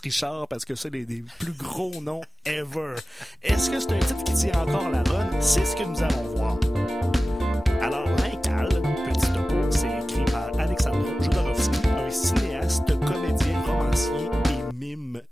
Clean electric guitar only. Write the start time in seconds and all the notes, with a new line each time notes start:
3.49 C4 F4 A4
3.75 muted clean electric guitar stroke
3.89 C4 F4 A4
4.15 muted clean electric guitar stroke
4.41 muted clean electric guitar stroke
4.53 muted clean electric guitar stroke
4.67 C4 F4 A4
4.80 C4 F4 C5
4.93 muted clean electric guitar stroke
5.05 muted clean electric guitar stroke
5.19 C4 F4 A4
5.31 D4 F4 A#4
5.45 muted clean electric guitar stroke
5.58 D4 F4 A#4
5.84 muted clean electric guitar stroke
5.98 D4 F4 A#4
6.09 muted clean electric guitar stroke
6.23 muted clean electric guitar stroke
6.49 muted clean electric guitar stroke
6.62 muted clean electric guitar stroke
6.75 D4 F4 C5
6.88 D4 F4 A#4
7.02 muted clean electric guitar stroke
7.28 muted clean electric guitar stroke
7.40 D4 F4 C5
7.54 muted clean electric guitar stroke
7.66 C4 F4 A4
7.92 muted clean electric guitar stroke
8.06 C4 F4 A4
8.18 muted clean electric guitar stroke
8.32 muted clean electric guitar stroke
8.58 muted clean electric guitar stroke
8.70 muted clean electric guitar stroke
8.84 C4 F4 A4
8.96 C4 F4 C5
9.10 muted clean electric guitar stroke
9.23 muted clean electric guitar stroke
9.37 C4 F4 A4
9.49 D4 F4 A#4
9.62 muted clean electric guitar stroke
9.74 D4 F4 A#4
10.01 muted clean electric guitar stroke
10.14 D4 F4 A#4
10.26 muted clean electric guitar stroke
10.40 muted clean electric guitar stroke
10.67 muted clean electric guitar stroke
10.79 muted clean electric guitar stroke
10.93 D4 F4 C5
11.05 D4 F4 A#4
11.19 muted clean electric guitar stroke
11.31 muted clean electric guitar stroke
11.45 D4 F4 A#4
11.57 D4 F4 C5
11.71 muted clean electric guitar stroke
11.83 C4 F4 A4
12.10 muted clean electric guitar stroke
12.24 C4 F4 A4
12.50 muted clean electric guitar stroke
12.76 muted clean electric guitar stroke
12.88 muted clean electric guitar stroke
13.02 C4 F4 A4
13.14 C4 F4 C5
13.28 muted clean electric guitar stroke
13.40 muted clean electric guitar stroke
13.54 C4 F4 A4
13.66 D4 F4 A#4
13.80 muted clean electric guitar stroke
13.92 D4 F4 A#4
14.18 muted clean electric guitar stroke
14.32 D4 F4 A#4
14.58 muted clean electric guitar stroke